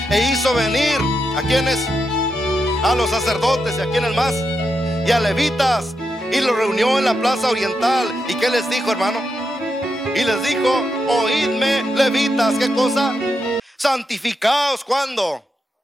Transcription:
0.08 0.46 D2 medium
0.08 0.31 B3 soft
0.08 0.31 F#4 soft
0.08 0.33 G#5 medium
0.31 0.54 B3 soft
0.31 0.53 F#4 soft
0.31 0.53 F#5 medium
0.54 0.91 C#2 medium
0.54 0.76 E4 soft
0.54 0.76 A4 soft
0.54 0.91 E5 medium
0.77 0.98 E4 soft
0.77 0.98 A4 soft
0.90 1.01 C#6 medium
0.98 1.36 C#2 medium
0.98 1.20 E4 soft
0.98 1.20 A4 soft
0.98 1.32 B5 medium
1.21 1.43 E4 soft
1.21 1.42 A4 soft
1.33 1.43 A5 medium
1.43 1.80 C#2 medium
1.43 1.65 E4 medium
1.43 1.65 A4 soft
1.43 1.79 G5 medium
1.65 1.87 E4 soft
1.65 1.86 A4 soft
1.77 1.88 F#5 medium
1.86 2.25 C#2 medium
1.86 2.10 E4 soft
1.86 2.08 A4 soft
1.86 2.09 E5 medium
2.08 2.32 E4 soft
2.08 2.31 A4 soft
2.08 2.32 A5 medium
2.32 3.19 D2 medium
2.32 2.75 F#4 soft
2.32 2.74 A4 soft
2.32 2.68 D5 medium
2.67 2.79 B5 medium
2.75 3.02 F#4 soft
2.75 3.23 A4 soft
2.75 3.14 A5 medium
3.01 3.25 G#4 soft
3.13 3.22 G#5 medium
3.21 4.15 D#2 soft
3.21 3.67 A4 soft
3.21 3.66 B4 soft
3.21 3.31 F#5 medium
3.45 3.58 D#5 medium
3.57 3.67 E5 soft
3.66 4.13 A4 soft
3.66 4.14 B4 soft
3.66 3.75 F#5 medium
3.90 4.04 G#5 medium
4.03 4.12 F#5 soft
4.13 5.78 E2 soft
4.13 4.59 A4 soft
4.13 4.58 C#5 soft
4.13 4.60 F#5 medium
4.58 5.08 A4 soft
4.58 5.07 C#5 soft
4.58 5.52 E5 soft
5.05 5.78 G#4 soft
5.05 5.78 B4 soft
5.98 7.76 A3 soft
5.98 6.20 E4 medium
5.98 6.23 E5 soft
5.98 6.23 A5 soft
6.21 6.45 F#4 soft
6.21 6.45 C#5 soft
6.21 6.45 C#6 soft
6.44 6.66 G#4 medium
6.44 6.68 E5 soft
6.44 6.67 A5 soft
6.65 6.88 A4 soft
6.65 6.89 C#5 soft
6.65 6.88 C#6 soft
6.89 7.14 F#4 medium
6.89 7.15 E5 soft
6.89 7.14 A5 soft
7.12 7.35 E4 soft
7.12 7.37 C#5 soft
7.12 7.37 C#6 soft
7.35 7.82 A4 medium
7.35 7.59 E5 soft
7.35 7.60 A5 soft
7.58 7.80 C#5 soft
7.58 7.80 C#6 soft
7.81 9.58 B3 soft
7.81 8.05 F#4 medium
7.81 8.05 D5 soft
7.81 8.05 G#5 soft
8.03 8.25 E4 medium
8.03 8.27 E5 soft
8.03 8.28 B5 soft
8.25 9.58 D4 medium
8.25 8.48 D5 soft
8.25 8.51 G#5 soft
8.47 8.69 E5 soft
8.47 8.70 B5 soft
8.69 8.93 D5 soft
8.69 8.95 G#5 soft
8.92 9.16 E5 soft
8.92 9.18 B5 soft
9.15 9.40 D5 soft
9.15 9.39 G#5 soft
9.38 9.60 E5 soft
9.38 9.60 B5 soft
9.60 11.37 C#4 medium
9.60 9.68 E4 medium
9.60 9.85 C#5 soft
9.60 9.84 A5 soft
9.82 9.90 F#4 medium
9.82 10.08 E5 soft
9.82 10.07 C#6 soft
10.05 10.13 G#4 medium
10.05 10.30 C#5 soft
10.05 10.29 A5 soft
10.27 10.36 A4 medium
10.27 10.51 E5 soft
10.27 10.49 C#6 soft
10.49 10.75 F#4 medium
10.49 10.75 C#5 soft
10.49 10.74 A5 soft
10.73 10.95 E4 medium
10.73 10.97 E5 soft
10.73 10.97 C#6 soft
10.95 11.39 A4 medium
10.95 11.19 C#5 soft
10.95 11.18 A5 soft
11.17 11.40 E5 soft
11.17 11.38 C#6 soft
11.39 13.16 A3 medium
11.39 11.48 F#4 medium
11.39 11.65 C#5 soft
11.39 11.63 A5 soft
11.62 11.85 E4 medium
11.62 11.88 E5 soft
11.62 11.86 C#6 soft
11.84 13.17 C#4 medium
11.84 12.09 C#5 soft
11.84 12.09 A5 soft
12.07 12.28 E5 soft
12.07 12.28 C#6 soft
12.29 12.54 C#5 soft
12.29 12.53 A5 soft
12.52 12.75 E5 soft
12.52 12.76 C#6 soft
12.74 12.99 C#5 soft
12.74 13.00 A5 soft
12.97 13.19 E5 soft
12.97 13.19 C#6 soft
13.19 13.60 A#3 medium
13.19 13.28 F#4 medium
13.19 13.44 C#5 soft
13.19 13.43 F#5 soft
13.41 13.60 A#4 medium
13.41 13.60 E5 soft
13.41 13.60 A#5 soft

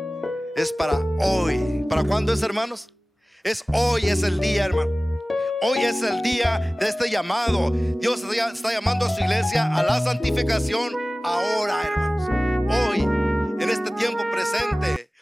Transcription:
0.00 0.19 E3 soft
0.00 0.19 B3 soft
0.00 0.20 D#4 medium
0.00 0.25 C#5 loud
0.23 0.55 B4 medium
0.57 0.80 A#4 medium
0.80 0.93 B4 medium
0.80 muted picked electric bass stroke soft
0.92 1.27 D#2 medium
0.92 1.50 A4 medium
1.25 1.79 B1 loud
1.25 1.92 A3 soft
1.25 1.92 C#4 soft
1.25 1.92 D#4 medium
1.49 1.60 F#4 medium
1.61 1.94 D4 medium
1.95 2.39 D2 medium
1.95 2.45 G#3 medium
1.95 2.45 D4 soft
1.95 2.45 F#4 medium
3.68 3.94 D2 medium
4.02 4.37 E2 medium
4.02 4.68 G3 medium
4.02 4.68 D4 soft
4.02 4.69 F#4 medium
4.37 4.63 C#2 medium
4.37 4.70 D5 medium
4.72 5.15 D#2 medium
4.72 5.31 A#4 medium
5.30 5.77 C#5 loud
5.75 7.44 A#3 medium
5.75 7.44 C#4 soft
5.75 7.44 F#4 medium
5.75 6.08 G#5 loud
6.10 6.46 F#5 medium
6.32 muted picked electric bass stroke soft
6.44 6.70 E2 medium
6.44 6.80 E5 medium
6.78 8.47 D#5 medium
7.46 7.91 D#2 medium
7.46 10.19 A#3 medium
7.46 10.19 B3 medium
7.46 10.20 F#4 medium
8.86 9.12 F#2 loud
8.86 9.07 F#5 medium
9.08 9.19 E5 medium
9.20 9.46 F#2 medium
9.20 9.41 F#5 medium
9.43 9.55 G#5 medium
9.55 9.81 D#3 medium
9.55 9.78 F#5 medium
9.77 10.21 D#5 loud
9.89 10.15 B2 medium
10.20 10.66 C#2 loud
10.20 12.25 B3 medium
10.20 12.26 C#4 soft
10.20 12.24 E4 medium
10.25 12.27 D#4 medium
10.25 12.28 G#4 medium
10.93 11.22 B4 medium
11.22 11.29 B4 medium
11.27 11.63 A#4 medium
11.62 12.20 G#4 medium
11.84 muted picked electric bass stroke soft
11.96 12.22 D#2 medium
12.19 12.67 F#4 loud
12.28 12.83 B1 loud
12.28 12.98 A3 medium
12.28 12.99 B3 medium
12.28 12.98 C#4 medium
12.28 13.00 D#4 medium
12.28 13.00 F#4 medium
12.66 13.02 G#4 medium
12.95 14.96 G#3 medium
12.95 14.96 A#3 medium
12.95 14.96 C#4 medium
13.00 13.42 D2 loud
13.00 14.96 D4 medium
13.00 14.96 F#4 medium
13.00 13.56 A#4 loud
13.57 13.93 F#4 medium
13.92 14.06 G#4 medium
14.04 14.62 A#4 loud
14.59 14.75 G#4 medium
14.59 muted picked electric bass stroke soft
14.71 14.96 D2 medium
14.71 14.96 F#4 medium

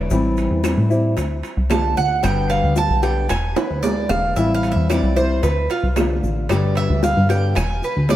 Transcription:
0.00 0.10 G#3 medium
0.00 0.10 B3 medium
0.00 0.11 E4 medium
0.10 0.49 A1 loud
0.10 0.63 E3 medium
0.10 0.63 G3 medium
0.10 0.64 C4 medium
0.10 0.64 E4 medium
0.10 high bongo medium
0.10 maracas medium
0.37 high bongo soft
0.37 high timbale medium
0.37 maracas soft
0.50 0.76 E2 loud
0.64 0.90 E3 medium
0.64 0.90 G3 medium
0.64 0.90 C4 medium
0.64 0.89 E4 medium
0.64 high bongo medium
0.64 high timbale medium
0.64 low timbale medium
0.64 claves medium
0.64 maracas medium
0.77 1.15 A2 medium
0.90 1.17 G3 medium
0.90 1.16 C4 medium
0.90 1.16 E4 medium
0.90 maracas soft
1.17 1.43 D2 loud
1.17 muted nylon-string guitar stroke medium
1.17 high bongo medium
1.17 high timbale medium
1.17 maracas medium
1.43 high bongo soft
1.43 high timbale medium
1.43 maracas soft
1.57 1.95 C2 medium
1.70 2.22 D3 soft
1.70 2.23 A3 soft
1.70 2.23 D4 medium
1.70 2.23 F4 medium
1.70 1.96 A5 loud
1.70 high bongo medium
1.70 low bongo medium
1.70 high timbale loud
1.70 low timbale medium
1.70 claves medium
1.70 maracas medium
1.96 2.23 D2 loud
1.96 2.23 F#5 loud
1.96 high bongo soft
1.96 maracas soft
2.22 2.62 G1 loud
2.22 2.75 B2 medium
2.22 2.74 D3 medium
2.22 2.75 G3 medium
2.22 2.76 B3 medium
2.22 2.76 G4 medium
2.22 2.50 G5 loud
2.22 high bongo medium
2.22 high timbale loud
2.22 claves medium
2.22 maracas medium
2.50 2.76 F5 medium
2.50 high timbale medium
2.50 maracas soft
2.63 2.89 D2 medium
2.76 3.02 D3 medium
2.76 3.02 G3 medium
2.76 3.02 B3 medium
2.76 3.01 G4 medium
2.76 3.02 A5 loud
2.76 high bongo medium
2.76 low timbale medium
2.76 maracas medium
2.90 3.28 B1 medium
3.02 3.29 D3 medium
3.02 3.29 G3 medium
3.02 3.29 B3 medium
3.02 3.29 G4 medium
3.02 3.29 G5 medium
3.02 high bongo soft
3.02 high timbale medium
3.02 maracas soft
3.29 3.56 E1 loud
3.29 3.56 G#5 loud
3.29 muted nylon-string guitar stroke medium
3.29 high bongo medium
3.29 high timbale loud
3.29 claves medium
3.29 maracas medium
3.56 3.83 B4 medium
3.56 high bongo medium
3.56 high timbale medium
3.56 maracas soft
3.70 4.08 D2 loud
3.83 4.36 D3 soft
3.83 4.36 G#3 soft
3.83 4.36 B3 medium
3.83 4.37 E4 medium
3.83 4.09 D5 medium
3.83 low timbale loud
3.83 maracas medium
4.09 4.35 E1 medium
4.09 4.36 F5 loud
4.09 low bongo loud
4.09 low timbale medium
4.09 claves medium
4.09 maracas soft
4.36 4.74 A1 loud
4.36 4.89 E3 medium
4.36 4.89 G3 medium
4.36 4.89 C4 medium
4.36 4.90 E4 medium
4.36 4.54 E5 medium
4.36 high bongo medium
4.36 maracas medium
4.54 4.71 F5 loud
4.63 high bongo soft
4.63 high timbale medium
4.63 maracas soft
4.72 5.02 E2 loud
4.72 4.89 E5 medium
4.90 5.16 E3 soft
4.90 5.16 G3 medium
4.90 5.16 C4 medium
4.90 5.15 E4 medium
4.90 5.16 D5 medium
4.90 high bongo medium
4.90 high timbale medium
4.90 low timbale medium
4.90 claves medium
4.90 maracas medium
5.03 5.41 C2 medium
5.16 5.43 G3 medium
5.16 5.43 C4 medium
5.16 5.42 E4 medium
5.16 5.42 C5 medium
5.16 maracas soft
5.43 5.68 D2 loud
5.43 5.69 B4 medium
5.43 muted nylon-string guitar stroke medium
5.43 high bongo medium
5.43 high timbale medium
5.43 maracas medium
5.69 5.86 F4 medium
5.69 high bongo soft
5.69 high timbale medium
5.69 maracas soft
5.83 6.21 C2 medium
5.96 6.49 D3 medium
5.96 6.49 A3 medium
5.96 6.50 D4 medium
5.96 6.50 F4 medium
5.96 high bongo medium
5.96 low bongo medium
5.96 high timbale medium
5.96 low timbale medium
5.96 claves medium
5.96 maracas medium
6.23 6.48 A1 loud
6.23 high bongo soft
6.23 maracas soft
6.49 6.88 G1 loud
6.49 7.02 B2 medium
6.49 7.01 D3 medium
6.49 7.02 G3 medium
6.49 7.02 B3 medium
6.49 7.03 G4 medium
6.49 6.76 D5 medium
6.49 high bongo medium
6.49 high timbale loud
6.49 claves medium
6.49 maracas medium
6.75 7.03 E5 loud
6.75 high timbale medium
6.75 maracas soft
6.89 7.15 D2 loud
7.02 7.28 D3 medium
7.02 7.29 G3 medium
7.02 7.29 B3 medium
7.02 7.28 G4 medium
7.02 7.29 F5 medium
7.02 high bongo medium
7.02 low timbale medium
7.02 maracas medium
7.17 7.55 G2 medium
7.29 7.55 D3 medium
7.29 7.56 G3 medium
7.29 7.56 B3 medium
7.29 7.55 G4 medium
7.29 7.56 G5 medium
7.29 high bongo soft
7.29 high timbale medium
7.29 maracas soft
7.55 7.82 E1 loud
7.55 7.82 G#5 loud
7.55 muted nylon-string guitar stroke medium
7.55 high bongo medium
7.55 high timbale medium
7.55 claves medium
7.55 maracas medium
7.82 8.09 B4 medium
7.82 high bongo soft
7.82 maracas soft
7.96 8.15 D2 medium
8.09 8.15 D3 soft
8.09 8.15 G#3 medium
8.09 8.15 B3 soft
8.09 8.15 E4 medium
8.09 8.15 D5 loud
8.09 high bongo medium
8.09 low bongo medium
8.09 high timbale medium
8.09 low timbale medium
8.09 maracas medium

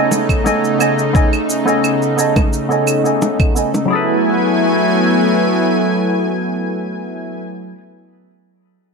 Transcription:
0.00 3.87 C#3 medium
0.00 3.87 A3 medium
0.00 0.41 B3 medium
0.00 3.87 D#4 medium
0.00 0.42 A4 medium
0.00 0.42 C#5 medium
0.00 0.42 D#5 medium
0.00 0.43 G#5 medium
0.11 high bongo medium
0.11 cabasa medium
0.29 kick medium
0.29 cabasa soft
0.29 claves medium
0.44 0.76 B3 medium
0.44 0.76 A4 medium
0.44 0.76 C#5 medium
0.44 0.77 D#5 medium
0.44 0.77 G#5 medium
0.44 high bongo medium
0.44 cabasa soft
0.64 cabasa soft
0.79 1.01 B3 medium
0.79 1.01 A4 medium
0.79 1.02 C#5 medium
0.79 1.02 D#5 medium
0.79 1.03 G#5 medium
0.79 cabasa medium
0.79 claves medium
0.99 cabasa soft
1.13 1.28 B3 medium
1.13 1.28 A4 medium
1.13 1.28 C#5 medium
1.13 1.29 D#5 medium
1.13 1.29 G#5 medium
1.13 kick loud
1.13 cabasa soft
1.33 cabasa soft
1.33 claves medium
1.50 cabasa medium
1.66 2.13 B3 medium
1.66 2.14 A4 medium
1.66 2.14 C#5 medium
1.66 2.15 D#5 medium
1.66 2.15 G#5 medium
1.66 cabasa soft
1.84 cabasa soft
1.84 claves medium
2.02 cabasa soft
2.17 2.39 B3 medium
2.17 2.39 A4 medium
2.17 2.40 C#5 medium
2.17 2.40 D#5 medium
2.17 2.40 A5 medium
2.17 cabasa medium
2.36 kick medium
2.36 high bongo medium
2.36 cabasa soft
2.36 claves medium
2.53 cabasa soft
2.69 3.01 B3 medium
2.69 3.01 A4 medium
2.69 3.02 C#5 medium
2.69 3.02 D#5 medium
2.69 3.02 G#5 medium
2.69 cabasa soft
2.87 cabasa medium
2.87 claves medium
3.04 3.51 B3 medium
3.04 3.52 A4 medium
3.04 3.52 C#5 medium
3.04 3.53 D#5 medium
3.04 3.53 G#5 medium
3.04 cabasa soft
3.22 high bongo medium
3.22 cabasa soft
3.40 kick loud
3.40 cabasa soft
3.40 claves medium
3.55 3.69 B3 medium
3.55 3.69 A4 medium
3.55 3.70 C#5 medium
3.55 3.70 D#5 medium
3.55 3.71 G#5 medium
3.55 cabasa medium
3.74 high bongo medium
3.74 cabasa soft
3.86 7.73 F#3 medium
3.86 7.75 E4 medium
3.90 7.43 F#3 medium
3.90 7.43 A3 medium
3.90 7.42 B3 medium
3.90 7.43 E4 medium
3.90 7.78 G#4 medium
3.90 7.80 A4 medium
3.90 7.43 G#5 medium
3.95 7.82 B4 medium

